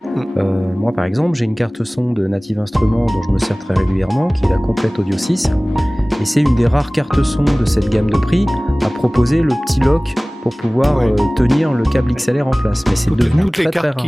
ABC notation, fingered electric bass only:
X:1
M:4/4
L:1/16
Q:"Swing 16ths" 1/4=89
K:Bbm
V:1 name="Fingered electric bass" clef=bass
z16 | A,,,3 B,,, z2 A,,,2 z2 G,,,2 z4 | A,,,3 A,,, z2 B,,,2 z2 A,,,2 A,,,2 F,,,2 | B,,,3 D,, z2 B,,,2 z2 A,,,2 z4 |
B,,,3 B,,, z2 D,,2 z2 B,,,2 B,,,2 E,,2 |]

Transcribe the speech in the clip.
Mm. Euh, moi, par exemple, j'ai une carte son de Native Instruments dont je me sers très régulièrement, qui est la Complete Audio 6. Et c'est une des rares cartes son de cette gamme de prix à proposer le petit lock pour pouvoir Ouais. euh, tenir le câble XLR en place. Mais c'est devenu toutes très les très cartes rare.